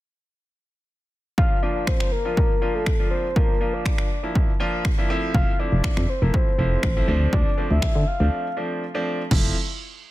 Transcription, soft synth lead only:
1.38 1.64 F5 loud
1.63 1.89 D5 loud
1.87 2.13 C5 loud
2.12 2.76 A#4 loud
2.74 3.10 A4 medium
3.11 3.37 C5 medium
3.35 3.75 A#4 loud
3.73 4.23 D5 medium
5.34 5.61 F5 loud
5.59 6.11 D5 loud
6.09 6.24 C5 medium
6.22 6.36 A#4 medium
6.34 7.33 C5 loud
7.33 7.73 D5 loud
7.71 8.09 E5 medium
8.07 8.57 F5 medium

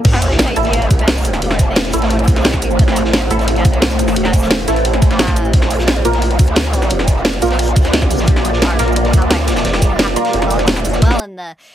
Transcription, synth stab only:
0.56 0.63 A3 loud
0.56 0.63 E4 medium
0.56 0.63 A4 loud
1.93 2.04 A3 medium
1.93 2.04 E4 medium
1.93 2.04 A4 medium
3.31 3.37 A3 loud
3.31 3.37 E4 medium
3.31 3.37 A4 loud
4.68 4.78 A3 medium
4.68 4.78 E4 medium
4.68 4.78 A4 medium
6.05 6.11 A#3 loud
6.05 6.11 F4 medium
6.05 6.11 A#4 loud
7.42 7.52 A#3 medium
7.42 7.52 F4 medium
7.42 7.52 A#4 medium
8.79 8.85 A#3 loud
8.79 8.85 F4 medium
8.79 8.85 A#4 loud
10.16 10.26 A#3 medium
10.16 10.26 F4 medium
10.16 10.26 A#4 medium

